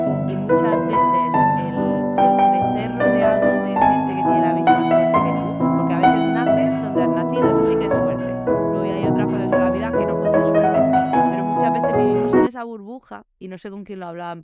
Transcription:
Already playing: E5
0.07 G1
0.49 E3 B3 E4 B4
0.72 C5
0.93 E3 B3 E4 B5
1.34 G1 A5
1.77 G3 B3 D4
2.18 G3 B3 D4 G5
2.39 G5
2.61 B1
3.00 G3 B3 D4 D5
3.22 E5
3.42 G3 B3 D4 D5
3.76 A5
3.81 G#1 G#5
4.24 E3 B3 E4
4.67 E3 B3 E4 F#5
4.91 E5
5.14 A1 C6
5.60 E3 C4 E4
6.03 E3 C4 E4 F#5
6.46 G#1 E5
6.95 E3 B3 E4
7.36 B4
7.42 C#2 E3 A3 E4 A4
7.91 B1 C#5
8.47 E3 G#3 E4 B4
9.02 B1 D#3 F#3 F#4
9.52 E2 C#5
9.93 E3 G#3 E4 B4
10.25 D#5
10.34 E3 G#3 E4 C#5
10.54 D#5
10.64 F#5
10.74 G#1 E5
10.93 F#5
11.13 E3 B3 E4 G#5
11.56 E3 B3 E4
11.83 C#5
11.93 B1 G#4
12.33 F#3 B3 D#4 F#4

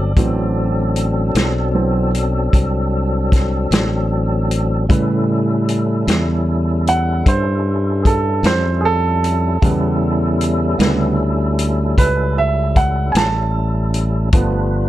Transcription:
Already playing: G1 F#3 C4 D4 A4 D5
0.16 A1 E3 F#3 C4 D4 A4, kick, closed hi-hat
0.96 closed hi-hat
1.35 B1, snare, closed hi-hat
1.74 E3 F#3 C4
2.15 closed hi-hat
2.53 C2, kick, closed hi-hat
3.32 kick, snare, closed hi-hat
3.71 A1, snare, closed hi-hat
4.51 closed hi-hat
4.89 A2 C#3 G3 C#4 E4 A4 B4, kick, closed hi-hat
5.69 closed hi-hat
6.08 E2, snare, closed hi-hat
6.87 F#5, closed hi-hat
7.26 G2 C5, kick, closed hi-hat
8.03 G#4 A4, kick, closed hi-hat
8.43 F2 C5, snare, closed hi-hat
8.81 G#4
8.85 A4
9.24 closed hi-hat
9.62 E2 C#3 G3 B3 C#4 E4 A4, kick, closed hi-hat
10.41 closed hi-hat
10.78 D2 C#3 G3 B3, snare, closed hi-hat
11.59 closed hi-hat
11.98 C#2 B4, kick, closed hi-hat
12.38 E5
12.76 F#5, kick, closed hi-hat
13.12 A1 G#5, closed hi-hat
13.17 A5, snare
13.94 closed hi-hat
14.32 G1 F3 G3 A3 B3 D4 F4 B4, kick, closed hi-hat

